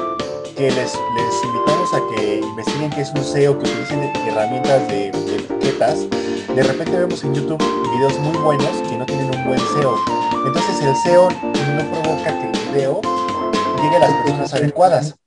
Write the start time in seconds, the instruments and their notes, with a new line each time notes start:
Already playing: upright bass C2, reed electric piano F4 A4 C5 E5, flute D6
0.19 upright bass D2, reed electric piano D3 F#4 A4 C5 D5, kick, closed hi-hat, tambourine, muted conga
0.44 upright bass A1, closed hi-hat, muted conga
0.56 reed electric piano F#4 A4 C5 D5
0.68 flute A5, snare, closed hi-hat, tambourine, high conga
0.81 reed electric piano F#4 A4 C5 D5
0.94 upright bass A1, flute B5, kick, closed hi-hat
1.06 upright bass D2
1.18 upright bass G1, reed electric piano G2 F4 G4 A#4 D5, kick, closed hi-hat, tambourine, muted conga, low conga
1.31 snare, closed hi-hat
1.43 upright bass A1, flute C6, kick, closed hi-hat
1.55 reed electric piano F4 G4 A#4 D5
1.67 upright bass A1, snare, closed hi-hat, tambourine, high conga
1.92 upright bass A#1, reed electric piano F4 G4 A#4 D5, closed hi-hat, high conga
2.17 upright bass C2, reed electric piano C3 E4 G4 A#4 C5, kick, closed hi-hat, tambourine, muted conga
2.41 upright bass G1, reed electric piano A5 C6, closed hi-hat, muted conga
2.66 upright bass G1, reed electric piano A5, snare, closed hi-hat, tambourine, high conga
2.91 upright bass C2, reed electric piano E5 G5, kick, closed hi-hat
3.15 upright bass F1, reed electric piano D4 F4 A4 C5, kick, closed hi-hat, tambourine, muted conga
3.40 upright bass G1, closed hi-hat
3.52 reed electric piano D4 F4 A4 D5
3.65 upright bass A#1, flute F5, snare, closed hi-hat, tambourine, high conga
3.90 upright bass C2, reed electric piano D4 F4 A4 D5, flute A5, kick, closed hi-hat, high conga
4.02 closed hi-hat
4.14 upright bass D2, reed electric piano D3 D4 F#4 A4 C5, kick, closed hi-hat, tambourine, muted conga
4.28 snare
4.39 upright bass A1, flute F#5, closed hi-hat, muted conga
4.50 reed electric piano D4 F#4 A4 C5
4.64 upright bass A1, snare, closed hi-hat, tambourine, high conga
4.75 reed electric piano D4 F#4 A4 C5
4.89 upright bass D2, kick, closed hi-hat, low conga
5.13 upright bass G1, reed electric piano G2 D4 F4 G4 A#4, closed hi-hat, tambourine, muted conga, low conga
5.26 snare, closed hi-hat
5.38 upright bass A#1, kick, closed hi-hat
5.50 reed electric piano D4 F4 G4 A#4
5.62 upright bass D2, snare, closed hi-hat, tambourine, high conga
5.87 upright bass G2, reed electric piano D4 F4 G4 A#4, closed hi-hat, high conga
6.00 closed hi-hat
6.11 upright bass G1, reed electric piano G2 A#3 D4 F4 G4 A#4, kick, crash, tambourine, muted conga
6.37 closed hi-hat, muted conga
6.48 upright bass A1, reed electric piano A#3 D4 F4 G4 C5
6.61 upright bass G1, snare, closed hi-hat, tambourine, high conga
6.86 upright bass A1, reed electric piano A#3 D4 F4 G4 A#4, kick, closed hi-hat, low conga
7.10 upright bass A#1, kick, closed hi-hat, tambourine, muted conga
7.23 reed electric piano A#3 D4 F4 G4 A#4
7.34 upright bass F1, closed hi-hat
7.59 reed electric piano A#3 D4 F4 G4 A#4, flute C6, snare, closed hi-hat, tambourine, high conga
7.84 upright bass G1, flute A#5, kick, closed hi-hat, high conga
8.09 upright bass F1, reed electric piano A3 C4 F4 A4 C5, flute A5, kick, closed hi-hat, tambourine, muted conga
8.23 snare
8.34 upright bass C2, reed electric piano A3 C4 F4 A4 C5, flute C6, kick, closed hi-hat
8.59 upright bass A1, flute A5, snare, closed hi-hat, tambourine, high conga
8.71 reed electric piano A3 C4 F4 A4 C5
8.84 upright bass A1, closed hi-hat, low conga
9.08 upright bass F1, reed electric piano A3 C4 F4 A4 C5, flute A5, kick, closed hi-hat, tambourine, muted conga
9.21 closed hi-hat
9.32 upright bass F1, flute G5, kick, closed hi-hat
9.45 reed electric piano A3 C4 F4 A4 D5
9.57 upright bass G1, flute D6, snare, closed hi-hat, tambourine, high conga
9.70 reed electric piano A3 C4 F4 A4 C5, high conga
9.82 upright bass A1, flute C6, kick, open hi-hat, high conga
9.94 snare, closed hi-hat
10.07 upright bass A#1, reed electric piano A#2 A#3 D4 F4 A#4 D5, flute A#5, kick, closed hi-hat, tambourine, muted conga
10.20 snare
10.31 upright bass F2, reed electric piano A#3 D4 F4 A#4 D5, flute D6, kick, closed hi-hat, muted conga
10.56 upright bass D2, flute A#5, snare, closed hi-hat, tambourine, high conga
10.68 reed electric piano A#3 D4 F4 A#4 D5
10.80 upright bass D2, flute A#5, closed hi-hat
11.05 upright bass A#1, reed electric piano A#3 D4 F4 A#4 F5, flute A#5, kick, closed hi-hat, tambourine, muted conga, low conga
11.30 upright bass A#1, kick, closed hi-hat
11.34 flute A5
11.43 reed electric piano A#3 D4 F4 A#4 D5
11.54 upright bass F1, snare, closed hi-hat, tambourine, high conga
11.59 flute G5
11.68 reed electric piano A#3 D4 F4 A#4 D5, high conga
11.79 upright bass G1, flute A5, kick, closed hi-hat, high conga
11.93 snare
12.04 upright bass F1, reed electric piano C4 F4 A4 C5 F5, kick, closed hi-hat, tambourine, muted conga
12.17 snare
12.28 upright bass C2, reed electric piano C4 F4 A4 C5 G5, kick, closed hi-hat
12.32 flute A5
12.54 upright bass A1, snare, closed hi-hat, tambourine, high conga
12.66 reed electric piano C4 F4 A4 C5 F5
12.78 upright bass A1, closed hi-hat, low conga
13.03 upright bass F1, reed electric piano C4 F4 A4 C5 F5, flute C6, kick, closed hi-hat, tambourine, muted conga
13.16 snare, closed hi-hat
13.28 upright bass F1, kick, closed hi-hat
13.40 reed electric piano C4 F4 A4 C5 E5
13.53 upright bass G1, flute C6, snare, closed hi-hat, tambourine, high conga
13.65 reed electric piano C4 F4 A4 C5 E5, high conga
13.78 upright bass A1, flute A#5, kick, closed hi-hat, high conga
13.91 snare
14.02 upright bass A#1, reed electric piano A#2 D4 F4 A#4 D5 F5, kick, closed hi-hat, tambourine, muted conga
14.26 upright bass F2, reed electric piano D4 F4 A#4 D5 F5, flute A5, kick, closed hi-hat, muted conga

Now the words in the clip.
que les, les invitamos a que investiguen qué es un SEO, que utilicen herramientas de, de etiquetas, de repente vemos en YouTube videos muy buenos que no tienen un buen SEO. Entonces el SEO no provoca que el video llegue a las personas adecuadas.